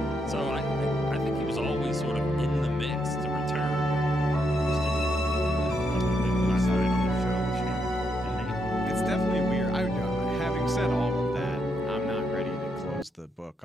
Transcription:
Already playing: double bass section D2, cello section D3, harp D3 D4 E4 G4 A#4 E5 G5, french horn section E3, bassoon E3, clarinet G4, oboe A#4, flute E5, violin section G5
0.00 viola section E3 G3, violin section E4 A#4
0.05 harp A#3
0.24 double bass section C#2, cello section C#3, harp C#3, viola section G3 A3, violin section C#4 A4, french horn section A4
0.46 viola section E3 G3, harp G3, violin section E4 G4
0.68 viola section G3 A3, harp A3, violin section C#4 A4
0.91 viola section E3 G3, violin section E4 G4, harp E4
1.12 viola section G3 A3, violin section C#4 A4, harp A4
1.35 viola section E3 G3, harp E4, violin section E4 G4
1.55 double bass section D2, harp D3, cello section D3, french horn section F3, bassoon F3, clarinet F4, violin section F4 A4 F5, oboe A4, flute D5
1.60 viola section D3 A3
1.79 viola section F3, harp A3, violin section D4 F4
2.01 viola section D3 A3, harp D4, violin section F4 A4
2.22 viola section F3, violin section D4 F4, harp A4
2.44 viola section D3 A3, harp D4, violin section F4 A4
2.66 viola section F3, violin section D4 F4, harp D5
2.88 double bass section D2, harp D3, cello section D3, bassoon F#3, viola section F#3 A3, violin section D4 F#4 A5, clarinet A4, flute F#5
3.12 harp A3
3.35 harp D4
3.61 harp F#4
3.85 french horn section F#3 A4
4.10 harp D5
4.33 clarinet E5, harp F#5, flute C#6, violin section E6
4.58 harp A5
4.81 harp F#5
5.04 harp A4
5.26 french horn section F#3 A4, harp F#4
5.49 harp D4
5.71 double bass section B1, harp B2, cello section B2, oboe A4, clarinet D5, flute B5, violin section D6
5.94 harp F#3
6.17 harp A3
6.39 harp D4
6.61 french horn section F#3 A4, harp F#4, clarinet C#5, flute A5, violin section C#6
6.85 harp A4
7.07 clarinet B4, harp D5, flute F#5, violin section B5
7.30 harp F#5
7.54 harp D5
7.77 harp F#4
7.99 french horn section F#3 A4, harp D4
8.24 harp A3
8.47 double bass section A1, harp A2, cello section A2, french horn section F#3 A4, bassoon F#3, viola section F#3 A3, violin section C#4 F#4 A5, clarinet A4, flute F#5
8.70 harp F#3
8.93 harp A3
9.17 harp C#4
9.41 harp F#4
9.64 harp A4
9.87 double bass section B1, harp B2, cello section B2, bassoon G3, french horn section G3 B4, viola section B3 D4, violin section D4 G4 G5, clarinet G4, oboe B4, flute D5
10.11 harp B3
10.37 harp D4
10.62 harp B3
10.86 clarinet D4, harp G4, flute B4, violin section D5
11.12 harp D5
11.36 double bass section C#2, cello section C#3, harp C#3, bassoon F#3, french horn section F#3 A4, viola section F#3 A3, violin section C#4 F#4 C#5, clarinet C#4, oboe A4, flute A4
11.64 harp A3
11.88 harp C#4
12.13 harp F#4
12.62 harp C#5
12.87 harp C#3, timpani C#3, french horn section F3, bassoon F3, viola section F3 G#3, violin section C#4, oboe G#4
12.95 timpani C#3

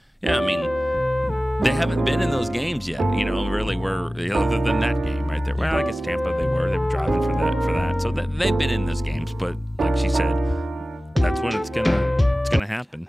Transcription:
0.25 upright bass D2, upright piano C4 E4 F4 G4
0.29 flugelhorn D5
0.62 flugelhorn C5
0.94 upright bass C2
1.29 flugelhorn A4
1.61 upright bass A#1, upright piano C4 C#4 D#4 G#4, flugelhorn G#4
1.95 upright piano C4 C#4 D#4 G#4, flugelhorn F4
2.31 upright bass F#1
2.98 upright bass G1, upright piano A#3 C4 F4 A4
3.67 upright bass A#1
4.34 upright bass C2, upright piano D4 D#4 F4 A#4
4.68 upright piano D4 D#4 F4 A#4
5.03 upright bass C#2
5.71 upright bass D2, upright piano C4 E4 F4 G4, flugelhorn D5
6.07 flugelhorn C5
6.39 upright bass C2
6.74 flugelhorn A4
6.96 flugelhorn G4
7.07 upright bass A#1, upright piano C4 C#4 D#4 G#4, flugelhorn G#4
7.41 upright piano C4 C#4 D#4 A#4, flugelhorn A#4
7.76 upright bass F#1
8.43 upright bass G1, upright piano A3 C4 F4 A4
8.50 upright piano A#3
9.11 upright bass A1
9.79 upright bass C2, upright piano D4 D#4 F4 A#4
10.14 upright piano D4 D#4 F4 A#4
10.49 upright bass D#2
11.15 upright bass D2, upright piano C4 E4 F4 F#4, kick, closed hi-hat
11.20 flugelhorn G4, upright piano G4
11.51 flugelhorn A4, closed hi-hat
11.74 flugelhorn C5
11.85 upright bass C2, snare, closed hi-hat
12.19 flugelhorn D5, kick, closed hi-hat
12.52 upright bass A#1, upright piano C4 C#4 D#4 G#4, flugelhorn C#5, kick, closed hi-hat

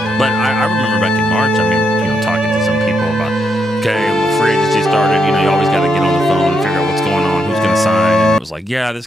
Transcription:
0.04 cello A2, violin A4 A5, viola C5
0.54 violin C5
1.04 violin A4, viola A4
1.53 violin C5
2.01 violin A4, viola D5
2.51 violin C5
2.99 violin B4, viola C5
3.95 cello D3, viola F4, violin A4 A5
4.40 viola G4
4.85 violin G4 F5, viola A4
5.30 violin F5
5.75 violin F4, viola A4
6.20 viola G4
6.62 viola F4, violin A4 G5
7.06 violin F5
7.51 cello A2, viola E4, violin C#5 A5
7.96 violin A5

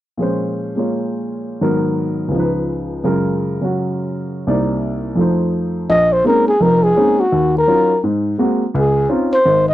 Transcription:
0.17 grand piano A#2 F3 G#3
0.22 grand piano C#4 C5
0.76 grand piano G#3 A#3 F4 C#5
1.61 grand piano G#2 D#3 F#3 B3 A#4
2.28 grand piano C#2 C#3
2.34 grand piano F3 D#4
2.39 grand piano B4
3.04 grand piano F#2 C#3 G#3 F4 A#4
3.61 grand piano C#3 F#3 C#4 F#4
4.47 grand piano C2 C3 A#3 D#4 D5
5.15 grand piano F2 F3 A3 D#4
5.21 grand piano C5
5.89 grand piano A#1, trumpet D#5
6.13 trumpet C5
6.24 grand piano G#3 A#3 C4 C#4 D#4, trumpet A#4
6.48 trumpet G#4
6.60 grand piano F1 F2, trumpet A#4
6.84 trumpet G#4
6.96 grand piano G#3 A#3 C4 C#4 D#4
7.20 trumpet F#4
7.32 grand piano D#2
7.58 trumpet A#4
7.68 grand piano F#3 C#4 D#4 F4
8.04 grand piano G#2
8.38 grand piano G#3 A#3 C4 F#4
8.74 grand piano C#2, trumpet G#4
9.09 grand piano C4 C#4 D#4 F4
9.33 trumpet C5
9.46 grand piano G#1
9.69 trumpet D#5

